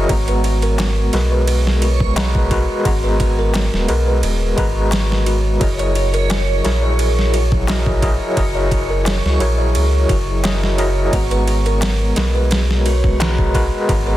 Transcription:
Already playing: F#3 E4 G#4 A#4 C#5 D#5
0.08 G#1 G#3 B3 F#4 A#5, kick, ride
0.28 B4, ride
0.44 F#4, ride
0.62 A#4, ride
0.78 snare, ride, darbuka tek
1.13 B1 G#3 F#4 A#4 B4, snare, ride
1.32 B4
1.47 G#4, ride
1.67 snare
1.82 F#4, ride
2.00 kick
2.16 G#3 F#4 B4 A#5, snare, ride, darbuka tek
2.35 kick
2.51 G#3 F#4 A#4 B4, kick, ride
2.84 G#1 G#3 B3 F#4 A#5, kick, ride
3.04 B4
3.20 F#4, kick, ride
3.39 A#4
3.54 snare, ride, darbuka tek
3.73 D#1, snare
3.88 B1 G#3 F#4 A#4 B4, ride
4.07 B4
4.23 D#1 G#4, ride
4.57 G#1 G#3 F#4 B4 A#5, kick, ride
4.91 F#4, snare, ride, darbuka tek
5.12 snare
5.26 F#4, ride
5.60 F#1 F#3 E4 F#4 G#4 A#4 D#5, kick, ride
5.79 C#5, ride
5.95 F#4, ride
6.14 A#4, ride
6.30 snare, ride, darbuka tek
6.64 A#1 F#3 E4 G#4 A#4 C#5, snare, ride
6.83 C#5
6.99 G#4, ride
7.19 snare
7.34 F#4, ride
7.52 kick
7.67 F#3 E4 F#4 G#4 A#4 D#5, snare, ride, darbuka tek
7.86 kick
8.02 F#3 E4 F#4 G#4 A#4 D#5, kick, ride
8.36 F#1 F#3 E4 F#4 G#4 A#4 D#5, kick, ride
8.55 C#5
8.71 F#4, kick, ride
8.90 A#4
9.05 snare, ride, darbuka tek
9.25 C#2, snare
9.40 A#1 F#3 E4 G#4 A#4 C#5, ride
9.59 C#5
9.75 C#2 G#4, ride
10.09 F#1 F#4, kick, ride
10.44 F#3 E4 F#4 G#4 A#4 D#5, snare, ride, darbuka tek
10.63 snare
10.78 F#3 E4 F#4 G#4 A#4 D#5, ride
11.12 G#1 G#3 B3 F#4 A#5, kick, ride
11.31 B4, ride
11.47 F#4, ride
11.66 A#4, ride
11.81 snare, ride, darbuka tek
12.16 B1 G#3 F#4 A#4 B4, snare, ride
12.35 B4
12.51 G#4, snare, ride
12.71 snare
12.86 F#4, ride
13.04 kick
13.20 G#3 F#4 B4 A#5, snare, ride, darbuka tek
13.38 kick
13.54 G#3 F#4 A#4 B4, kick, ride
13.88 G#1 G#3 B3 F#4 A#5, kick, ride
14.07 B4

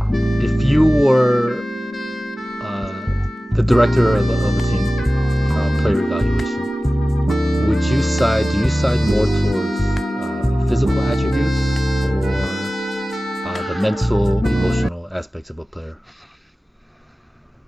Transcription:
Already playing: G#1
0.09 A1 G3 A3 C4 E4
0.13 G4 D5
0.58 D5
1.48 C5
1.93 C5
2.37 A4
2.82 A4, muted fretless electric bass stroke
3.07 F#1
3.51 A1
3.68 A#1 A#3 C4 D4 F4 A#4 G5 C6 D6, shaker
3.72 G4
3.95 shaker
4.15 D5, shaker
4.40 shaker
4.60 finger snap, shaker
4.85 shaker
4.99 B4
5.05 C2 C5, shaker
5.29 shaker
5.49 D2 A#5, shaker
5.75 shaker
5.88 A4
5.93 A#3 C4 D4 F4 G4 A#4, shaker
6.19 A1, shaker
6.39 finger snap, shaker
6.64 shaker
6.84 C#2, shaker
7.09 shaker
7.27 D2 F3 C4 D4 E4 A4 D5 A5 D6, shaker
7.31 A4
7.54 shaker
7.74 C5, shaker
7.98 shaker
8.18 finger snap, shaker
8.43 shaker
8.63 D2 B4, shaker
8.88 shaker
9.06 G1 G3 B3 D#4 F4 G4 F5 A#5 D#6, shaker
9.33 shaker
9.52 A#4, shaker
9.76 G1, shaker
9.97 finger snap, shaker
10.22 shaker
10.43 B1, shaker
10.67 shaker
10.85 C2 G3 C4 D4 E4 A4 G5 A5 E6, shaker
11.12 shaker
11.32 C5, shaker
11.56 shaker
11.76 finger snap, shaker
12.01 shaker
12.22 B4, shaker
12.46 shaker
12.65 shaker
12.91 shaker
13.10 A4, shaker
13.35 shaker
13.55 finger snap, shaker
13.80 shaker
14.00 A#1, shaker
14.25 shaker
14.42 B1 A3 B3 D4 F4 A4 B4 F5 B5 D6, shaker
14.46 A4
14.70 shaker
14.83 C#5

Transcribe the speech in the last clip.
If you were uh, the director of, of a team, uh, player evaluation, would you side? Do you side more towards uh, physical attributes or uh, the mental, emotional aspects of a player?